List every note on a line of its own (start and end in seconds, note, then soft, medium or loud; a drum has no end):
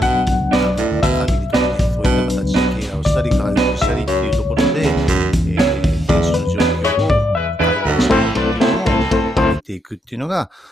0.01 0.32 B1 loud
0.01 0.22 B2 medium
0.01 0.74 F#3 medium
0.01 0.74 B3 medium
0.01 0.75 D4 medium
0.01 0.55 F#5 loud
0.01 kick loud
0.01 closed hi-hat medium
0.27 kick medium
0.27 closed hi-hat medium
0.40 0.50 C#2 medium
0.51 0.83 B1 loud
0.51 0.63 D4 medium
0.51 0.63 F#4 medium
0.51 0.64 B4 medium
0.51 1.05 D5 loud
0.51 snare loud
0.51 closed hi-hat medium
0.78 0.98 A2 medium
0.78 closed hi-hat medium
0.92 1.01 D2 medium
1.03 1.23 D2 medium
1.03 1.23 B2 medium
1.03 1.50 E5 medium
1.03 kick medium
1.03 closed hi-hat medium
1.28 1.49 B1 medium
1.28 kick medium
1.28 closed hi-hat medium
1.53 1.74 B1 medium
1.53 1.64 D4 medium
1.53 1.65 F#4 loud
1.53 1.65 B4 medium
1.53 2.06 D5 medium
1.53 snare loud
1.53 closed hi-hat medium
1.79 1.99 A#1 loud
1.79 kick loud
1.79 closed hi-hat medium
2.04 2.35 B1 medium
2.04 2.25 B2 medium
2.04 2.76 F#3 medium
2.04 2.77 B3 medium
2.04 2.77 D4 medium
2.04 2.76 B4 medium
2.04 kick loud
2.04 closed hi-hat medium
2.30 closed hi-hat medium
2.43 2.53 C#2 medium
2.54 2.85 B1 loud
2.54 2.65 D4 medium
2.54 2.66 F#4 medium
2.54 2.66 B4 medium
2.54 snare loud
2.54 closed hi-hat medium
2.81 snare soft
2.81 closed hi-hat medium
2.93 3.03 D2 medium
3.05 3.26 D2 loud
3.05 3.84 D5 medium
3.05 kick medium
3.05 closed hi-hat medium
3.30 3.51 B1 medium
3.30 3.53 F#3 soft
3.30 3.54 B3 soft
3.30 3.54 D4 medium
3.30 kick medium
3.30 closed hi-hat medium
3.56 3.76 B1 loud
3.56 3.67 D4 medium
3.56 3.67 F#4 medium
3.56 3.68 B4 loud
3.56 snare loud
3.56 closed hi-hat medium
3.82 4.32 C#2 loud
3.82 4.02 G#2 medium
3.82 3.93 E5 loud
3.82 kick loud
3.82 closed hi-hat medium
4.07 4.27 F#2 medium
4.07 5.30 C#5 medium
4.07 closed hi-hat medium
4.33 kick medium
4.33 closed hi-hat medium
4.45 4.65 C#2 medium
4.57 6.05 E3 medium
4.57 6.05 G#3 medium
4.57 6.05 C#4 medium
4.57 4.68 E4 medium
4.57 4.68 G#4 medium
4.57 4.69 C#5 medium
4.57 snare loud
4.57 closed hi-hat medium
4.83 4.93 D2 medium
4.83 5.03 E2 medium
4.83 snare soft
4.83 closed hi-hat medium
4.95 5.05 C#2 medium
4.95 snare soft
5.08 5.28 E2 loud
5.08 5.28 F#2 medium
5.08 kick medium
5.08 closed hi-hat loud
5.33 5.60 E2 medium
5.33 kick medium
5.33 closed hi-hat medium
5.57 5.79 C#2 medium
5.57 5.68 E4 medium
5.57 5.69 G#4 medium
5.57 5.69 C#5 loud
5.57 snare loud
5.57 closed hi-hat medium
5.84 6.04 D#2 medium
5.84 kick loud
5.84 open hi-hat medium
6.08 6.29 E2 medium
6.08 6.39 E2 loud
6.08 6.42 D3 medium
6.08 6.43 G#3 medium
6.08 6.43 B3 medium
6.08 6.35 D5 medium
6.08 kick loud
6.08 closed hi-hat medium
6.34 6.86 B4 medium
6.34 closed hi-hat medium
6.47 6.57 F2 medium
6.58 6.89 E2 loud
6.58 6.69 D4 medium
6.58 6.70 G#4 medium
6.58 6.70 B4 medium
6.58 snare loud
6.58 closed hi-hat medium
6.84 6.92 G#3 loud
6.84 6.93 E4 loud
6.84 6.92 B4 loud
6.84 7.11 C#5 medium
6.84 closed hi-hat medium
6.98 7.07 G#2 medium
6.98 snare soft
7.10 7.35 G#2 medium
7.10 7.33 D5 loud
7.10 kick medium
7.35 7.55 E2 loud
7.35 7.46 G#3 medium
7.35 7.46 E4 medium
7.35 7.46 B4 loud
7.35 8.07 E5 medium
7.59 7.70 E2 medium
7.59 8.08 G#3 medium
7.59 7.70 D4 medium
7.59 8.08 E4 loud
7.59 7.71 G#4 medium
7.59 8.08 B4 loud
7.59 7.71 B4 medium
7.85 8.05 D2 medium
7.85 7.95 D2 loud
7.98 8.08 B1 medium
7.98 snare loud
8.10 8.31 A1 loud
8.10 8.31 A2 medium
8.10 8.31 E3 medium
8.10 8.25 A3 loud
8.10 8.31 C4 loud
8.10 8.25 C4 loud
8.10 8.25 E4 loud
8.10 8.31 A4 loud
8.10 8.25 A4 loud
8.10 8.26 C5 loud
8.10 kick loud
8.10 crash medium
8.35 8.56 B1 medium
8.35 8.50 A3 medium
8.35 8.50 C4 medium
8.35 8.56 D4 medium
8.35 8.50 E4 medium
8.35 8.51 A4 medium
8.35 8.56 B4 medium
8.35 8.51 C5 medium
8.35 8.56 D5 loud
8.35 ride medium
8.60 8.75 A3 medium
8.60 8.81 A3 medium
8.60 8.71 C4 medium
8.60 8.75 C4 medium
8.60 8.81 E4 medium
8.60 8.75 E4 medium
8.60 8.72 E4 medium
8.60 8.76 A4 medium
8.60 8.72 A4 medium
8.60 8.81 C5 medium
8.60 8.76 C5 medium
8.60 snare loud
8.60 ride medium
8.73 muted fingered electric bass stroke soft
8.86 9.06 C2 medium
8.86 9.34 E3 medium
8.86 9.00 A3 medium
8.86 9.00 C4 medium
8.86 9.34 C4 loud
8.86 9.01 E4 medium
8.86 9.33 A4 loud
8.86 9.01 A4 medium
8.86 9.01 C5 medium
8.86 kick loud
8.86 snare soft
8.86 ride medium
9.00 snare soft
9.11 9.26 A3 medium
9.11 9.26 C4 medium
9.11 9.26 E4 medium
9.11 9.26 A4 medium
9.11 9.27 C5 loud
9.11 kick medium
9.11 ride medium
9.24 muted fingered electric bass stroke soft
9.36 9.56 D2 medium
9.36 9.51 A3 loud
9.36 9.51 C4 loud
9.36 9.51 E4 loud
9.36 9.51 A4 loud
9.36 9.52 C5 loud
9.36 kick loud
9.36 ride medium